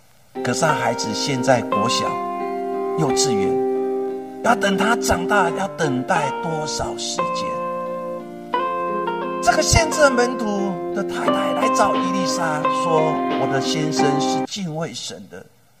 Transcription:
0.35 steel-string acoustic guitar C3 G4
0.69 steel-string acoustic guitar C4, clean electric guitar A#4
1.03 steel-string acoustic guitar D#4
1.38 steel-string acoustic guitar G4
1.71 steel-string acoustic guitar G3, clean electric guitar C5
2.05 steel-string acoustic guitar D#4, clean electric guitar F4
2.40 steel-string acoustic guitar G4
2.73 steel-string acoustic guitar D#4
3.07 steel-string acoustic guitar C3 G4, clean electric guitar G4
3.42 steel-string acoustic guitar C4
3.75 steel-string acoustic guitar D#4
4.09 steel-string acoustic guitar G4
4.44 steel-string acoustic guitar G3
4.78 steel-string acoustic guitar D#4
5.12 steel-string acoustic guitar G4
5.47 steel-string acoustic guitar D3
5.81 steel-string acoustic guitar D3 F4
6.16 steel-string acoustic guitar A#3, clean electric guitar A#4
6.49 steel-string acoustic guitar D4
6.83 steel-string acoustic guitar F4
7.17 steel-string acoustic guitar F3, clean electric guitar C5
7.51 steel-string acoustic guitar D4
7.86 steel-string acoustic guitar F4
8.20 steel-string acoustic guitar D4
8.53 steel-string acoustic guitar F2 F4, clean electric guitar C5
8.88 steel-string acoustic guitar G#3
9.07 clean electric guitar A#4
9.21 steel-string acoustic guitar C4, clean electric guitar C5
9.56 steel-string acoustic guitar F4
9.76 clean electric guitar A#4
9.90 steel-string acoustic guitar F3, clean electric guitar C5
10.24 steel-string acoustic guitar C4
10.58 steel-string acoustic guitar F4
10.92 steel-string acoustic guitar C4
11.25 steel-string acoustic guitar C3, upright piano G3 C4 D#4, tonewheel organ G3 D#4 C5, clean electric guitar D5, kick, shaker
11.29 upright piano C5
11.60 steel-string acoustic guitar D#4, clean electric guitar C5, shaker
11.79 shaker
11.94 steel-string acoustic guitar C4, snare, shaker
12.28 steel-string acoustic guitar D#4, kick, shaker
12.46 shaker
12.62 steel-string acoustic guitar D#3, clean electric guitar C5, kick, shaker
12.96 clean electric guitar F4, steel-string acoustic guitar G4, kick, shaker
13.15 snare
13.29 steel-string acoustic guitar D#4, snare, shaker
13.64 steel-string acoustic guitar C4, shaker
13.96 steel-string acoustic guitar C3, upright piano G3 C4 D#4 C5, clean electric guitar G4, kick, shaker
14.32 steel-string acoustic guitar D#4, shaker

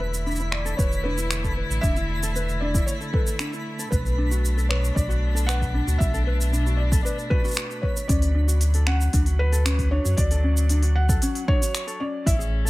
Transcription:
Already playing: sub bass E1, string quartet D3 A3 E4, felt piano E5, synth texture B5
0.00 ukulele B4
0.14 shaker
0.26 ukulele D4, shaker
0.31 shaker
0.35 shaker
0.40 ukulele E4, shaker
0.51 felt piano D5, finger snap
0.65 ukulele A4, shaker
0.77 sub bass E1, ukulele B4, felt piano C#5, kick, shaker
0.92 shaker
1.04 ukulele D4, felt piano B4
1.18 ukulele E4, shaker
1.31 finger snap, shaker
1.44 ukulele A4, kick, shaker
1.57 ukulele B4
1.70 sub bass A1, shaker
1.81 sub bass E1, ukulele D4, felt piano E5, kick, shaker
1.96 ukulele E4, shaker
2.23 ukulele A4, shaker
2.36 ukulele B4, shaker
2.49 shaker
2.61 ukulele D4, felt piano D5
2.74 ukulele E4, kick, shaker
2.86 felt piano C#5, shaker
3.01 ukulele A4, shaker
3.13 felt piano A4, ukulele B4, kick
3.27 shaker
3.39 ukulele D4, finger snap, shaker
3.53 ukulele E4, shaker
3.79 ukulele A4, shaker
3.91 sub bass B1, string quartet B2 D4, felt piano B4, ukulele B4, kick, shaker
4.06 shaker
4.18 ukulele D4
4.31 ukulele F#4, shaker
4.45 shaker
4.57 ukulele A4, shaker
4.69 ukulele B4, felt piano C#5, finger snap
4.84 shaker
4.95 sub bass B1, ukulele D4, felt piano D5, kick, shaker
5.09 ukulele F#4, shaker
5.35 ukulele A4, shaker
5.47 ukulele B4, felt piano F#5, finger snap, shaker
5.61 kick, shaker
5.74 ukulele D4
5.87 sub bass D2, ukulele F#4, shaker
5.98 sub bass B1, felt piano E5, kick, shaker
6.14 ukulele A4, shaker
6.27 ukulele B4
6.41 shaker
6.53 ukulele D4, shaker
6.66 ukulele F#4, shaker
6.77 felt piano D5
6.92 ukulele A4, kick, shaker
7.03 ukulele B4, felt piano D5, shaker
7.19 shaker
7.30 ukulele F#4, felt piano B4, kick
7.44 ukulele F#4, shaker
7.48 shaker
7.51 shaker
7.54 ukulele F#4, finger snap, shaker
7.58 shaker
7.70 ukulele F#4, shaker
7.82 ukulele B4, felt piano C#5, kick
7.97 shaker
8.08 sub bass D2, string quartet F#3, ukulele C#4, felt piano D5, kick, open hi-hat, shaker
8.22 open hi-hat, shaker
8.35 ukulele D4
8.48 ukulele F#4, shaker
8.61 open hi-hat, shaker
8.74 ukulele A4, open hi-hat, shaker
8.87 ukulele C#4, felt piano F#5, finger snap
9.01 shaker
9.13 sub bass D2, ukulele D4, kick, open hi-hat, shaker
9.26 ukulele F#4, open hi-hat, shaker
9.39 felt piano B4
9.52 ukulele A4, open hi-hat, shaker
9.65 ukulele C#4, finger snap, open hi-hat, shaker
9.79 kick, open hi-hat, shaker
9.91 ukulele D4, felt piano C#5
10.05 sub bass F#2, ukulele F#4, shaker
10.17 sub bass D2, felt piano D5, kick, open hi-hat, shaker
10.31 ukulele A4, open hi-hat, shaker
10.44 ukulele C#4
10.57 shaker
10.69 ukulele D4, open hi-hat, shaker
10.83 ukulele F#4, open hi-hat, shaker
10.96 felt piano F#5
11.09 ukulele A4, kick, shaker
11.22 ukulele C#4, open hi-hat, shaker
11.35 open hi-hat, shaker
11.48 ukulele D4, felt piano C#5, kick
11.61 ukulele F#4, open hi-hat, shaker
11.75 finger snap, open hi-hat, shaker
11.87 ukulele A4, open hi-hat, shaker
12.00 ukulele C#4, felt piano D5
12.26 sub bass A1, string quartet A2 C#4, ukulele E4, felt piano E5, kick, open hi-hat, shaker
12.39 ukulele G#4, shaker
12.65 ukulele A4

